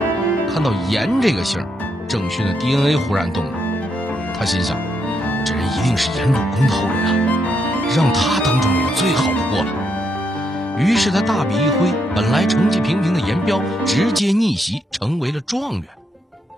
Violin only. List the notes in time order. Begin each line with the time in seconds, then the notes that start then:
0.00 G4
0.58 E4
1.80 A5
2.09 A#5
2.19 C6
2.38 A5
2.58 C6
2.77 D6
2.97 C6
3.15 A5
3.34 A#5
3.53 A5
3.82 G5
3.90 F5
4.10 F5
4.39 G5
4.48 A5
4.67 F5
5.04 A#5
5.22 A5
5.61 G5
5.78 F5
6.06 E5
6.16 D5
6.34 G5
6.61 A5
6.72 A#5
6.89 A5
7.27 C6
7.45 A#5
7.73 C6
7.83 D6
8.01 A#5
8.21 D6
8.41 D#6
8.60 C6
8.88 D6
8.98 D#6
9.16 C6
9.36 A#5
9.55 A5
9.66 F#5
9.77 G5
10.95 G3
11.16 A3
11.35 A#3
11.44 C4
11.54 D4
11.72 C4
11.91 A#3
12.11 A3
13.23 A#4